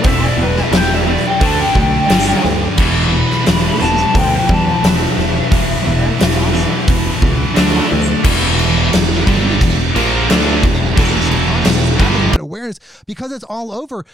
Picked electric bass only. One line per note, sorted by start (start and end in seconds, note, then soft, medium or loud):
0.05 0.27 E1 loud
0.37 0.60 E1 medium
0.71 1.16 E1 medium
1.41 1.63 D2 medium
1.75 1.97 B1 loud
2.10 2.32 G1 medium
2.44 2.66 D2 medium
2.79 3.22 E1 loud
3.48 3.69 E1 medium
3.82 4.03 E1 medium
4.15 4.37 D2 medium
4.49 4.71 E2 loud
4.84 5.06 E1 medium
5.17 5.39 E1 medium
5.52 5.73 E1 loud
5.87 6.08 E1 medium
6.22 6.65 E1 loud
6.88 7.10 E1 medium
7.22 7.44 C#2 loud
7.57 7.79 D2 medium
7.92 8.13 D2 medium
8.25 8.89 E1 medium
8.95 9.26 E1 medium
9.27 9.59 G1 medium
9.61 9.93 E1 medium
9.96 10.27 A#1 loud
10.31 10.62 D2 medium
10.63 10.95 E1 medium
10.97 11.62 E1 medium
11.65 11.97 E1 medium
12.00 12.31 G1 loud